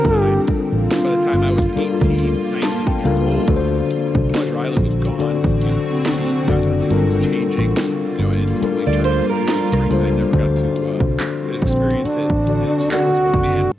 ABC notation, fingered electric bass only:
X:1
M:4/4
L:1/16
Q:"Swing 16ths" 1/4=70
K:Gm
V:1 name="Fingered electric bass" clef=bass
G,,,2 z A,,, z2 G,,,2 z D,,2 z3 ^C,,2 | D,,2 z C,, z2 B,,,2 z A,,,2 z3 ^F,,,2 | G,,,2 z A,,, z2 G,,,2 z D,,2 z2 C,, ^C,,2 | D,,2 z C,, z2 B,,,2 z A,,,2 z3 ^F,,,2 |]